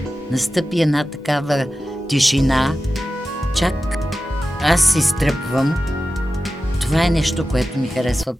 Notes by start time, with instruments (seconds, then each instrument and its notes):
0.05 fm electric piano G#3 D#4 F#4 B4
1.50 fm electric piano G#3 D#4 F#4 B4
1.79 fm electric piano G#3 D#4 F#4 G4
1.87 fm electric piano G#4
2.37 fingered electric bass E1, analog synth pad E3 G#3 B3 G#4, fm electric piano G#3 D#4 E4 B4, kick, closed hi-hat, crash
2.55 snare
2.67 closed hi-hat
2.84 fingered electric bass G#1, kick, closed hi-hat
2.96 cor anglais B4, snare, closed hi-hat
3.25 cor anglais C#5, muted fingered electric bass stroke, open hi-hat
3.43 fingered electric bass F#1, kick, closed hi-hat
3.54 fingered electric bass E1, fm electric piano G#3 D#4 E4 C#5, cor anglais D#5, kick, closed hi-hat
3.83 cor anglais D#5, kick, closed hi-hat
4.01 fingered electric bass F#1, closed hi-hat
4.12 cor anglais B4, snare, closed hi-hat
4.30 kick
4.42 fingered electric bass F#1, cor anglais G#4, open hi-hat
4.59 fingered electric bass E1, snare, closed hi-hat
4.71 fingered electric bass F#1, analog synth pad C#3 F#3 A#3, fm electric piano F#3 C#4 E4 A#4, cor anglais F#4, kick, closed hi-hat
4.89 snare
5.00 cor anglais G#4, closed hi-hat
5.18 fingered electric bass G#1, kick, closed hi-hat
5.29 cor anglais A#4, snare, closed hi-hat
5.58 muted fingered electric bass stroke, open hi-hat
5.76 fingered electric bass F#1, kick, closed hi-hat
5.87 fingered electric bass E1, fm electric piano F#3 C#4 E4 F#4, closed hi-hat
6.16 kick, closed hi-hat
6.34 fingered electric bass F#1, closed hi-hat
6.45 snare, closed hi-hat
6.63 kick
6.74 fingered electric bass F#1, kick, open hi-hat
6.92 fingered electric bass F#1, snare, closed hi-hat
7.03 fingered electric bass E1, analog synth pad E3 G#3 B3, fm electric piano G#3 D#4 E4 B4, kick, closed hi-hat
7.21 snare
7.33 closed hi-hat
7.50 fingered electric bass G#1, kick, closed hi-hat
7.61 snare, closed hi-hat
7.91 muted fingered electric bass stroke, open hi-hat
8.08 fingered electric bass F#1, kick, closed hi-hat
8.20 fm electric piano G#3 D#4, closed hi-hat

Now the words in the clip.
настъпи една такава тишина, чак аз си стръпвам. Това е нещо, което ми харесва